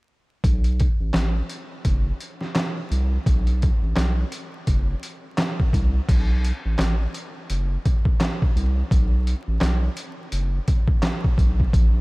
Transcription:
0.44 B1, kick, closed hi-hat
0.64 closed hi-hat
0.80 kick, closed hi-hat
1.01 A1
1.14 A1, snare, clap, closed hi-hat
1.49 closed hi-hat
1.85 F#1, kick, closed hi-hat
2.21 closed hi-hat
2.41 snare
2.55 snare, clap, closed hi-hat
2.91 C2, closed hi-hat
3.26 B1, kick, closed hi-hat
3.47 closed hi-hat
3.62 kick, closed hi-hat
3.83 A1
3.96 B1, snare, clap, closed hi-hat
4.32 closed hi-hat
4.67 F#1, kick, closed hi-hat
5.03 closed hi-hat
5.38 snare, clap, closed hi-hat
5.60 kick
5.73 C2, kick, closed hi-hat
6.09 B1, kick, closed hi-hat, crash
6.44 closed hi-hat
6.66 A1
6.79 A1, snare, clap, closed hi-hat
7.14 closed hi-hat
7.50 F#1, closed hi-hat
7.86 kick, closed hi-hat
8.05 kick
8.20 snare, clap, closed hi-hat
8.42 kick
8.56 C2, closed hi-hat
8.91 B1, kick, closed hi-hat
9.27 closed hi-hat
9.48 A1
9.61 B1, snare, clap, closed hi-hat
9.97 closed hi-hat
10.32 F#1, closed hi-hat
10.68 kick, closed hi-hat
10.88 kick
11.02 snare, clap, closed hi-hat
11.24 kick
11.38 B1, kick, closed hi-hat
11.60 kick
11.73 A#1, kick, closed hi-hat

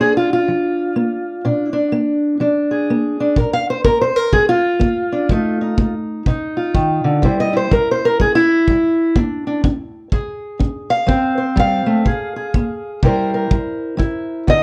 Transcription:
Already playing: D4
0.00 A#3 G#4
0.17 F4
0.33 F4
0.48 F3
0.96 A#3
1.45 A#2 D4
1.73 D4
1.92 A#3
2.40 F3 D4
2.71 G#4
2.90 A#3
3.20 D4
3.36 A#2 A#4, kick
3.53 F5
3.70 C5
3.85 A#3 A#4, kick
4.01 C5
4.16 A#4
4.33 F3 G#4, kick
4.49 F4
4.79 A#3, kick
5.12 D4
5.29 F3 A3 D#4, kick
5.61 D#4
5.78 A3, kick
6.26 C3 D#4, kick
6.57 F4
6.74 D#3, kick
7.04 D3
7.22 C3 G3 E4 C5, kick
7.40 D#5
7.53 E4 C5
7.71 G3 A#4, kick
7.91 C5
8.05 A#4
8.20 G3 G#4, kick
8.35 E4
8.68 G3, kick
9.16 A#3 D4, kick
9.47 D4
9.64 D4, kick
10.12 F3 G#4, kick
10.59 D4, kick
10.90 F5
11.06 F3 C4 C5, kick
11.38 C5
11.56 G3 F5, kick
11.86 A3
12.05 A#2 G#4, kick
12.36 G#4
12.54 A#3, kick
13.03 C3 G3 E4 A#4 C5, kick
13.34 A#4
13.51 G3, kick
13.97 G3 E4, kick
14.47 D3 D#5, kick

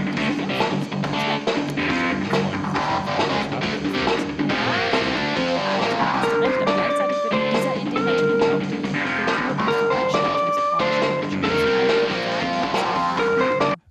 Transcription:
0.05 G1 G2 D3
0.16 D2 D3 A3, kick, open hi-hat
0.27 G1 G2 D3
0.38 G1 G2 D3
0.49 C2 C3 G3
0.59 muted fingered electric bass stroke, muted overdriven electric guitar stroke, snare, open hi-hat
0.70 G1 G2 D3
0.81 muted fingered electric bass stroke, muted overdriven electric guitar stroke
0.92 G1 G2 D3
1.03 G1 G2 D3, kick, open hi-hat
1.13 D2 D3 A3 D4
1.35 muted overdriven electric guitar stroke, muted fingered electric bass stroke
1.47 snare, open hi-hat
1.56 G1 G2 D3
1.69 kick
1.77 G1 G2 D3
1.88 F2 F3 C4 F4, kick, open hi-hat
2.11 G1 G2 D3
2.22 muted overdriven electric guitar stroke, muted fingered electric bass stroke, snare
2.31 G1 G2 D3, snare, open hi-hat
2.53 G1 G2 D3, kick
2.64 G1 G2 D3
2.74 G1 G2 D3, kick, open hi-hat
2.85 C2 C3 G3
2.95 G1 G2 D3
3.07 G1 G2 D3
3.18 G1 G2 D3, snare, open hi-hat
3.29 C#2 C#3 G#3, snare
3.40 G1 G2 D3, kick
3.52 G1 G2 D3
3.61 D2 D3 A3, kick, open hi-hat
3.73 G1 G2 D3
3.84 G1 G2 D3
3.94 C2 C3 G3, snare
4.06 muted fingered electric bass stroke, muted overdriven electric guitar stroke, snare, open hi-hat
4.16 G1 G2 D3
4.27 muted fingered electric bass stroke, muted overdriven electric guitar stroke
4.38 G1 G2 D3
4.49 F1 F2 C3 F3, kick, open hi-hat
4.71 A#1 A#2 F3 A#3
4.92 C2 C3 G3 C4, snare, open hi-hat
5.05 snare
5.14 D2 D3 A3 D4, kick
5.35 F2 F3 C4 F4, kick, open hi-hat
5.56 G1 G2 D3 G3
5.69 snare
5.78 A#1 A#2 F3 A#3, snare
5.91 high tom
6.00 C#2 C#3 G#3, mid tom
6.11 C2 C3 G3, floor tom
6.23 G1 G2 D3 A#4, kick, open hi-hat
6.33 G1 G2 D3
6.44 F1 F2 C3 C5, kick, open hi-hat
6.55 G1 G2 D3
6.65 G1 G2 D3 D5, snare, open hi-hat
6.78 G1 G2 D3, kick
6.88 D5, muted fingered electric bass stroke, muted overdriven electric guitar stroke, open hi-hat
6.99 muted fingered electric bass stroke, muted overdriven electric guitar stroke
7.09 muted overdriven electric guitar stroke, muted fingered electric bass stroke, open hi-hat
7.31 D2 D3 A3 D4 C5, kick, open hi-hat
7.52 G1 G2 D3, snare, open hi-hat
7.75 G1 G2 D3, open hi-hat
7.86 G1 G2 D3
7.96 G1 G2 D3 A#4, kick, open hi-hat
8.07 F2 F3 C4
8.18 G1 G2 D3, open hi-hat
8.28 G1 G2 D3
8.39 G1 G2 D3, snare, open hi-hat
8.50 G1 G2 D3
8.60 G1 G2 D3, open hi-hat
8.72 G1 G2 D3
8.83 G1 G2 D3, kick, open hi-hat
8.93 G1 G2 D3
9.03 F1 F2 C3 F3, open hi-hat
9.27 snare, open hi-hat
9.36 G1 G2 D3, kick
9.48 G1 G2 D3, open hi-hat
9.58 D2 D3 A3, kick
9.68 G1 G2 D3 A#4, kick, open hi-hat
9.80 G1 G2 D3
9.90 F1 F2 C3 C5, kick, open hi-hat
10.03 G1 G2 D3
10.13 G1 G2 D3 D5, snare, open hi-hat
10.24 G1 G2 D3, kick
10.35 D5, muted overdriven electric guitar stroke, muted fingered electric bass stroke, open hi-hat
10.47 muted overdriven electric guitar stroke, muted fingered electric bass stroke
10.57 muted overdriven electric guitar stroke, muted fingered electric bass stroke, open hi-hat
10.79 D2 D3 A3 D4 C5, kick, open hi-hat
11.01 G1 G2 D3, snare, open hi-hat
11.22 G1 G2 D3, open hi-hat
11.33 G1 G2 D3
11.43 C#2 C#3 G#3 A#4, kick, open hi-hat
11.54 D2 D3 A3
11.65 C2 C3 G3 C4, open hi-hat
11.86 G1 G2 D3 G3, snare, open hi-hat
12.07 A#1 A#2 F3 A#3, kick, open hi-hat
12.31 open hi-hat
12.40 F2 F3 C4 F4, kick
12.53 open hi-hat
12.61 G1 G2 D3, kick
12.72 C2 C3 G3, snare, open hi-hat
12.84 A#1 A#2 F3
12.93 F2 F3 C4 F4, kick, open hi-hat
13.16 G1 G2 D3 A#4, kick, open hi-hat
13.26 G1 G2 D3
13.37 F1 F2 C3 C5, open hi-hat
13.49 G1 G2 D3
13.60 G1 G2 D3 D5, snare, open hi-hat
13.71 G1, kick

